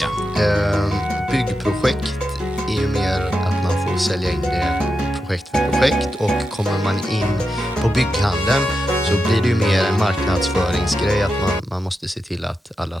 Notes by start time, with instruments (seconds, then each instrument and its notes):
Already playing: fingered electric bass G#1, grand piano C#3 C#4 C#5, flute C#6
0.17 grand piano F#3 F#4 G#4, high conga, maracas
0.35 fingered electric bass D#2, flute D#5, cowbell, high conga, low timbale, low agogo, short guiro, claves, maracas
0.54 grand piano D#3 D#4 D#5, short guiro, maracas
0.72 grand piano D#3 D#4 D#5, cowbell, high conga, low agogo, long guiro, maracas
0.90 grand piano F#3 F#4 A#4, flute F#5, high conga, low agogo, claves, maracas
1.10 cowbell, high conga, low timbale, short guiro, maracas
1.28 fingered electric bass A#1, grand piano F#3 F#4 A#4, high conga, low agogo, short guiro, maracas
1.47 cowbell, high conga, low agogo, long guiro, maracas
1.65 grand piano D#3 D#4 D#5, high conga, low agogo, claves, maracas
1.83 fingered electric bass C#2, grand piano F#3 F#4 A#4, cowbell, high conga, low timbale, short guiro, maracas
2.02 grand piano C#3 C#4 C#5, cowbell, high conga, low agogo, short guiro, maracas
2.21 cowbell, high conga, low agogo, long guiro, claves, maracas
2.39 grand piano F#3 F#4 G#4, high conga, low agogo, maracas
2.58 cowbell, high conga, low timbale, low agogo, short guiro, claves, maracas
2.76 fingered electric bass C#2, grand piano C#3 C#4 C#5, cowbell, short guiro, maracas
2.95 flute F#5, cowbell, high conga, low agogo, long guiro, maracas
3.14 grand piano F#3 F#4 G#4, high conga, maracas
3.32 fingered electric bass F#2, flute G#5, cowbell, high conga, low timbale, low agogo, short guiro, claves, maracas
3.50 grand piano C#3 C#4 C#5, high conga, short guiro, maracas
3.69 grand piano C#3 C#4 C#5, flute G#5, cowbell, high conga, low agogo, long guiro, maracas
3.88 grand piano F#3 F4 F#4, high conga, low agogo, claves, maracas
4.06 cowbell, high conga, low timbale, short guiro, maracas
4.25 fingered electric bass C#2, grand piano F#3 F4 F#4, high conga, low agogo, short guiro, maracas
4.43 flute F#5, cowbell, high conga, low agogo, long guiro, maracas
4.62 grand piano C#3 C#4 C#5, high conga, low agogo, claves, maracas
4.80 fingered electric bass C#2, grand piano F3 F4 F#4, flute G#5, cowbell, high conga, low timbale, short guiro, maracas
4.99 grand piano C#3 C#4 C#5, cowbell, high conga, low agogo, short guiro, maracas
5.54 fingered electric bass C#2, grand piano B3 C#4 F#4, flute G#5, cowbell, high conga, high timbale, long guiro, claves, maracas
5.72 fingered electric bass C#2, grand piano B3 C#4 F#4, flute G#5, cowbell, high conga, high timbale, long guiro, claves, maracas
5.90 fingered electric bass C#2, grand piano B3 C#4 F#4, flute G#5, cowbell, high conga, high timbale, long guiro, claves, maracas
6.28 fingered electric bass C#2, grand piano B3 C#4 F#4, flute G#5, cowbell, high conga, high timbale, long guiro, claves, maracas
6.65 grand piano D#3 D#4 D#5, saxophone section D#3, horn section G#3 D#4 G#4, cowbell, high conga, low agogo, maracas
6.84 grand piano A#3 A#4 A#5, high conga, low agogo, claves, maracas
7.02 horn section F#3 D#4 F#4, cowbell, high conga, low timbale, short guiro, maracas
7.21 fingered electric bass A#1, grand piano D#3 D#4 D#5, saxophone section F#3, high conga, low agogo, short guiro, maracas
7.39 horn section A#3 F#4 A#4, cowbell, high conga, low agogo, long guiro, maracas
7.57 saxophone section C#3, grand piano A#3 A#4 A#5, high conga, low agogo, claves, maracas
7.76 fingered electric bass C#2, horn section G#3 D#4 G#4, cowbell, high conga, low timbale, short guiro, maracas
7.95 saxophone section D#3, horn section A#3 F#4 A#4, grand piano C#4 C#5 C#6, cowbell, high conga, low agogo, short guiro, maracas
8.13 horn section B3 G#4 B4, cowbell, high conga, low agogo, long guiro, claves, maracas
8.32 grand piano G#3 G#4 G#5, horn section C#4 A#4 C#5, high conga, low agogo, maracas
8.50 saxophone section G#3, cowbell, high conga, low timbale, low agogo, short guiro, claves, maracas
8.69 fingered electric bass C#2, grand piano C#4 C#5 C#6, cowbell, short guiro, maracas
8.87 saxophone section F#3, horn section C#4 G#4 C#5, cowbell, high conga, low agogo, long guiro, maracas
9.06 fingered electric bass F2, grand piano G#3 G#4 G#5, high conga, maracas
9.24 fingered electric bass F#2, saxophone section F#3, cowbell, high conga, low timbale, low agogo, short guiro, claves, maracas
9.43 grand piano C#3 C#4 C#5, high conga, short guiro, maracas
9.61 grand piano C#3 C#4 C#5, saxophone section C#3, horn section G#3 F4 G#4, cowbell, high conga, low agogo, long guiro, maracas
9.80 grand piano F#3 F#4 F#5, high conga, low agogo, claves, maracas
9.98 horn section F#3 C#4 F#4, cowbell, high conga, low timbale, short guiro, maracas
10.17 fingered electric bass C#2, grand piano C#3 C#4 C#5, saxophone section F3, high conga, low agogo, short guiro, maracas
10.35 horn section A#3 F#4 A#4, cowbell, high conga, low agogo, long guiro, maracas
10.54 saxophone section C#3, grand piano F#3 F#4 F#5, horn section A#3 F#4 A#4, high conga, low agogo, claves, maracas
10.72 fingered electric bass C#2, horn section G#3 F4 G#4, cowbell, high conga, low timbale, short guiro, maracas
10.91 saxophone section F3, horn section A#3 F#4 A#4, grand piano C#4 C#5 C#6, cowbell, high conga, low agogo, short guiro, maracas
11.10 horn section B3 G#4 B4, cowbell, high conga, low agogo, long guiro, claves, maracas
11.29 grand piano G#3 G#4 G#5, horn section C#4 A#4 C#5, high conga, low agogo, maracas
11.47 saxophone section G#3, cowbell, high conga, low timbale, low agogo, short guiro, claves, maracas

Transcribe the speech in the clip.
Ja. Ehm, Byggprojekt är ju mer att man får sälja in det projekt för projekt och kommer man in på bygghandeln så blir det ju mer en marknadsföringsgrej att man, man måste se till att alla